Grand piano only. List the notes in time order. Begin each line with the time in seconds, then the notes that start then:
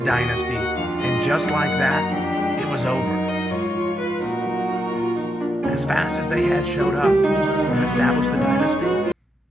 Already playing: A#2 G#3 A#3 C#4
0.10 D#2
0.32 A#3
0.55 D#4 F#4
0.78 F2
1.00 G#3
1.22 D4 G#4
1.45 F#2
1.67 A#3
1.89 D#4 F#4
2.12 F2
2.35 G#3
2.58 D4 G#4
2.81 F#2
3.04 F#3
3.28 D#4 A#4
3.51 G#2
3.75 F3
3.99 F4 B4
4.22 A#2
4.46 F#3
4.70 D#4 A#4
4.93 A#2
5.18 F3
5.41 D4 A#4
5.65 D#2
5.88 F#3
6.10 A#3 A#4
6.33 D2
6.57 F3
6.80 A#3 A#4
7.02 C#2
7.26 G3
7.49 D#4 A#4
7.70 B1
7.93 G#3
8.16 D#4 B4
8.39 G#2
8.61 G#3
8.83 D#4 B4
9.06 A2